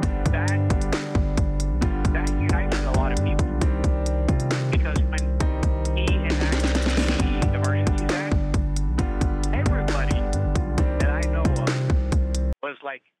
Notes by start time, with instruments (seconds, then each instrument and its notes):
Already playing: harp C5 D5 F5
0.02 808-style bass G1, felt piano D3 G3 B3 D4, kick, closed hi-hat
0.26 808-style bass G2, kick, closed hi-hat
0.48 closed hi-hat
0.69 808-style bass G1, felt piano D3 G3 B3 D4, kick, closed hi-hat
0.81 closed hi-hat
0.93 snare, clap, closed hi-hat
1.15 808-style bass G1, kick
1.37 808-style bass G1, kick, closed hi-hat
1.60 closed hi-hat
1.71 808-style bass B1
1.81 808-style bass G1, felt piano D3 G3 B3 F4, kick, closed hi-hat
2.05 808-style bass G1, kick, closed hi-hat
2.27 closed hi-hat
2.38 808-style bass G2
2.49 808-style bass G1, felt piano D3 G3 B3 D4, kick, closed hi-hat
2.72 snare, clap
2.94 808-style bass G1, felt piano D3 G3 B3 D4, kick, closed hi-hat
3.17 808-style bass G2, closed hi-hat
3.28 808-style bass G1
3.38 808-style bass B1, felt piano D3 G3 B3 F4, kick, closed hi-hat
3.61 808-style bass C2, felt piano D#3 G3 C4 D4, kick, closed hi-hat
3.84 808-style bass C2, kick, closed hi-hat
4.06 closed hi-hat
4.28 808-style bass C3, felt piano D#3 G3 C4 F4, kick, closed hi-hat
4.40 closed hi-hat
4.51 snare, clap, closed hi-hat
4.73 808-style bass C2, kick
4.96 808-style bass C2, kick, closed hi-hat
5.18 closed hi-hat
5.40 808-style bass C2, felt piano D#3 G3 C4 D#4, kick, closed hi-hat
5.63 808-style bass C2, kick, closed hi-hat
5.85 closed hi-hat
6.07 808-style bass C2, felt piano D#3 G3 C4 D4, kick, closed hi-hat
6.30 snare
6.41 snare
6.52 felt piano D#3 G3 C4 D4, snare, closed hi-hat
6.60 snare, closed hi-hat
6.67 closed hi-hat
6.75 snare, closed hi-hat
6.82 snare, closed hi-hat
6.90 closed hi-hat
6.97 felt piano D#3 G3 C4 D4, snare, open hi-hat
7.08 snare
7.19 808-style bass G1, felt piano D3 G3 B3 D4, kick, closed hi-hat
7.42 808-style bass G2, kick, closed hi-hat
7.64 closed hi-hat
7.86 808-style bass G1, felt piano D3 G3 B3 D4, kick, closed hi-hat
7.98 closed hi-hat
8.09 snare, clap, closed hi-hat
8.32 808-style bass G1, kick
8.54 808-style bass G1, kick, closed hi-hat
8.76 closed hi-hat
8.88 808-style bass B1
8.98 808-style bass G1, felt piano D3 G3 B3 F4, kick, closed hi-hat
9.21 808-style bass G1, kick, closed hi-hat
9.44 closed hi-hat
9.55 808-style bass G2
9.65 808-style bass G1, felt piano D3 G3 B3 D4, kick, closed hi-hat
9.88 snare, clap
10.10 808-style bass G1, felt piano D3 G3 B3 D4, kick, closed hi-hat
10.33 808-style bass G2, closed hi-hat
10.44 808-style bass G1
10.55 808-style bass B1, felt piano D3 G3 B3 F4, kick, closed hi-hat
10.77 808-style bass C2, felt piano D#3 G3 C4 D4, kick, closed hi-hat
11.00 808-style bass C2, kick, closed hi-hat
11.23 closed hi-hat
11.44 808-style bass C3, felt piano D#3 G3 C4 F4, kick, closed hi-hat
11.56 closed hi-hat
11.67 snare, clap, closed hi-hat
11.90 808-style bass C2, kick
12.12 808-style bass C2, kick, closed hi-hat
12.35 closed hi-hat